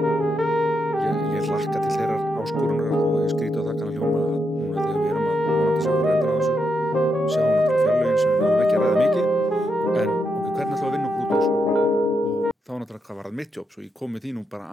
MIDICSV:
0, 0, Header, 1, 3, 480
1, 0, Start_track
1, 0, Tempo, 729927
1, 1681, Time_signature, 4, 2, 24, 8
1, 8227, End_track
2, 0, Start_track
2, 0, Title_t, "Flugelhorn"
2, 0, Program_c, 0, 56
2, 17, Note_on_c, 0, 70, 85
2, 134, Note_on_c, 0, 68, 90
2, 143, Note_off_c, 0, 70, 0
2, 246, Note_off_c, 0, 68, 0
2, 254, Note_on_c, 0, 70, 102
2, 615, Note_on_c, 0, 67, 90
2, 625, Note_off_c, 0, 70, 0
2, 735, Note_on_c, 0, 68, 93
2, 745, Note_off_c, 0, 67, 0
2, 968, Note_off_c, 0, 68, 0
2, 973, Note_on_c, 0, 68, 87
2, 1079, Note_off_c, 0, 68, 0
2, 1094, Note_on_c, 0, 67, 84
2, 1574, Note_on_c, 0, 70, 74
2, 1583, Note_off_c, 0, 67, 0
2, 1808, Note_off_c, 0, 70, 0
2, 3131, Note_on_c, 0, 67, 84
2, 3239, Note_off_c, 0, 67, 0
2, 3248, Note_on_c, 0, 68, 87
2, 3366, Note_on_c, 0, 70, 106
2, 3376, Note_off_c, 0, 68, 0
2, 3842, Note_off_c, 0, 70, 0
2, 3846, Note_on_c, 0, 72, 87
2, 3970, Note_on_c, 0, 75, 95
2, 3979, Note_off_c, 0, 72, 0
2, 4087, Note_on_c, 0, 72, 84
2, 4097, Note_off_c, 0, 75, 0
2, 4202, Note_off_c, 0, 72, 0
2, 4205, Note_on_c, 0, 72, 89
2, 4324, Note_on_c, 0, 70, 86
2, 4334, Note_off_c, 0, 72, 0
2, 4563, Note_off_c, 0, 70, 0
2, 4568, Note_on_c, 0, 72, 89
2, 4677, Note_off_c, 0, 72, 0
2, 4688, Note_on_c, 0, 73, 81
2, 4812, Note_on_c, 0, 75, 95
2, 4822, Note_off_c, 0, 73, 0
2, 5054, Note_on_c, 0, 72, 104
2, 5064, Note_off_c, 0, 75, 0
2, 5175, Note_on_c, 0, 75, 96
2, 5185, Note_off_c, 0, 72, 0
2, 5284, Note_off_c, 0, 75, 0
2, 5288, Note_on_c, 0, 72, 92
2, 5531, Note_on_c, 0, 75, 102
2, 5541, Note_off_c, 0, 72, 0
2, 5769, Note_on_c, 0, 72, 92
2, 5779, Note_off_c, 0, 75, 0
2, 5885, Note_off_c, 0, 72, 0
2, 5888, Note_on_c, 0, 75, 101
2, 6007, Note_on_c, 0, 72, 89
2, 6017, Note_off_c, 0, 75, 0
2, 6245, Note_off_c, 0, 72, 0
2, 6252, Note_on_c, 0, 68, 83
2, 6372, Note_on_c, 0, 70, 84
2, 6381, Note_off_c, 0, 68, 0
2, 6494, Note_on_c, 0, 72, 81
2, 6504, Note_off_c, 0, 70, 0
2, 6608, Note_off_c, 0, 72, 0
2, 6614, Note_on_c, 0, 70, 78
2, 6720, Note_off_c, 0, 70, 0
2, 6737, Note_on_c, 0, 67, 81
2, 7902, Note_off_c, 0, 67, 0
2, 8171, Note_on_c, 0, 70, 86
2, 8227, Note_off_c, 0, 70, 0
2, 8227, End_track
3, 0, Start_track
3, 0, Title_t, "Tine electric piano"
3, 0, Program_c, 1, 4
3, 0, Control_c, 1, 64, 127
3, 0, Note_on_c, 1, 51, 68
3, 0, Note_on_c, 1, 58, 54
3, 0, Note_on_c, 1, 61, 65
3, 0, Note_on_c, 1, 68, 73
3, 2, Note_off_c, 1, 61, 0
3, 2, Note_on_c, 1, 61, 55
3, 8, Note_on_c, 1, 67, 54
3, 52, Note_off_c, 1, 68, 0
3, 52, Note_on_c, 1, 68, 64
3, 610, Note_off_c, 1, 51, 0
3, 613, Note_off_c, 1, 58, 0
3, 615, Note_off_c, 1, 61, 0
3, 640, Note_off_c, 1, 68, 0
3, 707, Note_on_c, 1, 51, 64
3, 712, Note_on_c, 1, 58, 53
3, 718, Note_on_c, 1, 61, 51
3, 725, Note_on_c, 1, 56, 71
3, 1533, Note_off_c, 1, 51, 0
3, 1536, Note_off_c, 1, 58, 0
3, 1539, Note_off_c, 1, 61, 0
3, 1542, Note_off_c, 1, 56, 0
3, 1671, Note_on_c, 1, 51, 68
3, 1675, Note_on_c, 1, 58, 63
3, 1682, Note_on_c, 1, 61, 59
3, 1686, Note_on_c, 1, 68, 81
3, 1881, Note_off_c, 1, 51, 0
3, 1883, Note_off_c, 1, 58, 0
3, 1887, Note_off_c, 1, 61, 0
3, 1889, Note_off_c, 1, 68, 0
3, 1909, Note_on_c, 1, 51, 81
3, 1915, Note_on_c, 1, 58, 74
3, 1922, Note_on_c, 1, 61, 68
3, 1928, Note_on_c, 1, 68, 82
3, 2530, Note_off_c, 1, 51, 0
3, 2533, Note_off_c, 1, 58, 0
3, 2536, Note_off_c, 1, 61, 0
3, 2540, Note_off_c, 1, 68, 0
3, 2633, Note_on_c, 1, 51, 66
3, 2641, Note_on_c, 1, 58, 64
3, 2646, Note_on_c, 1, 61, 68
3, 2652, Note_on_c, 1, 68, 70
3, 3457, Note_off_c, 1, 51, 0
3, 3460, Note_off_c, 1, 58, 0
3, 3463, Note_off_c, 1, 61, 0
3, 3466, Note_off_c, 1, 68, 0
3, 3589, Note_on_c, 1, 51, 70
3, 3598, Note_on_c, 1, 58, 64
3, 3602, Note_on_c, 1, 60, 69
3, 3609, Note_off_c, 1, 67, 0
3, 3609, Note_on_c, 1, 67, 84
3, 3611, Control_c, 1, 64, 0
3, 3737, Control_c, 1, 64, 127
3, 3800, Note_off_c, 1, 51, 0
3, 3805, Note_off_c, 1, 58, 0
3, 3807, Note_off_c, 1, 60, 0
3, 3810, Note_off_c, 1, 67, 0
3, 3831, Note_on_c, 1, 51, 60
3, 3837, Note_on_c, 1, 58, 58
3, 3843, Note_on_c, 1, 60, 56
3, 3849, Note_on_c, 1, 66, 57
3, 3888, Note_off_c, 1, 66, 0
3, 3892, Note_on_c, 1, 67, 66
3, 4451, Note_off_c, 1, 51, 0
3, 4454, Note_off_c, 1, 58, 0
3, 4457, Note_off_c, 1, 60, 0
3, 4482, Note_off_c, 1, 67, 0
3, 4550, Note_on_c, 1, 51, 62
3, 4556, Note_on_c, 1, 58, 59
3, 4562, Note_on_c, 1, 60, 57
3, 4568, Note_on_c, 1, 67, 72
3, 5375, Note_off_c, 1, 51, 0
3, 5378, Note_off_c, 1, 58, 0
3, 5381, Note_off_c, 1, 60, 0
3, 5384, Note_off_c, 1, 67, 0
3, 5514, Note_on_c, 1, 53, 70
3, 5520, Note_on_c, 1, 56, 65
3, 5525, Note_on_c, 1, 63, 63
3, 5532, Control_c, 1, 64, 0
3, 5533, Note_on_c, 1, 67, 76
3, 5665, Control_c, 1, 64, 127
3, 5723, Note_off_c, 1, 53, 0
3, 5726, Note_off_c, 1, 56, 0
3, 5728, Note_off_c, 1, 63, 0
3, 5732, Note_off_c, 1, 67, 0
3, 5748, Note_on_c, 1, 53, 60
3, 5756, Note_on_c, 1, 56, 62
3, 5761, Note_on_c, 1, 63, 61
3, 5765, Note_on_c, 1, 67, 78
3, 6369, Note_off_c, 1, 53, 0
3, 6373, Note_off_c, 1, 56, 0
3, 6375, Note_off_c, 1, 63, 0
3, 6377, Note_off_c, 1, 67, 0
3, 6468, Note_on_c, 1, 53, 63
3, 6475, Note_on_c, 1, 56, 59
3, 6482, Note_on_c, 1, 63, 53
3, 6488, Note_on_c, 1, 67, 67
3, 7293, Note_off_c, 1, 53, 0
3, 7296, Note_off_c, 1, 56, 0
3, 7300, Note_off_c, 1, 63, 0
3, 7303, Note_off_c, 1, 67, 0
3, 7429, Note_on_c, 1, 56, 91
3, 7435, Note_on_c, 1, 61, 80
3, 7441, Note_on_c, 1, 63, 82
3, 7445, Note_on_c, 1, 70, 100
3, 7450, Control_c, 1, 64, 0
3, 7578, Control_c, 1, 64, 127
3, 7640, Note_off_c, 1, 56, 0
3, 7642, Note_off_c, 1, 61, 0
3, 7646, Note_off_c, 1, 63, 0
3, 7648, Note_off_c, 1, 70, 0
3, 7671, Note_on_c, 1, 56, 78
3, 7676, Note_on_c, 1, 61, 68
3, 7684, Note_on_c, 1, 63, 76
3, 7690, Note_on_c, 1, 68, 66
3, 7728, Note_off_c, 1, 68, 0
3, 7731, Note_on_c, 1, 70, 91
3, 8227, Note_off_c, 1, 56, 0
3, 8227, Note_off_c, 1, 61, 0
3, 8227, Note_off_c, 1, 63, 0
3, 8227, Note_off_c, 1, 70, 0
3, 8227, End_track
0, 0, End_of_file